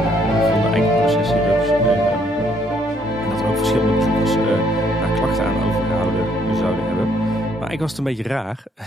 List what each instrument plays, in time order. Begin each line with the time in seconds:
Already playing: double bass section A1, cello section A2, harp A2 G3 A3 E4
0.04 viola section E4, violin section A4, flute section F5
0.27 double bass section A1, cello section A2, viola section C#4, violin section G4 C#5, flute section E5
0.51 viola section E4, violin section A4
0.58 harp A2
0.63 harp F3
0.67 harp A3
0.72 double bass section A1, cello section A2, viola section A3, harp F4
0.76 violin section F4 D5, flute section D5
1.00 viola section D4, violin section D4 A4
1.26 double bass section A1, cello section A2, viola section A3, violin section F4 D5
1.54 viola section D4, violin section D4 A4
1.82 double bass section A1, cello section A2, viola section A3, violin section F4 D5
2.10 viola section D4, violin section D4 A4
2.39 double bass section A1, cello section A2, viola section A3, violin section F4 D5
2.70 viola section D4, violin section D4 A4
3.01 double bass section A1, cello section A2, harp A2, viola section C4, violin section E4 A4, flute section C5
3.09 harp A3
3.16 harp E4
3.22 harp A4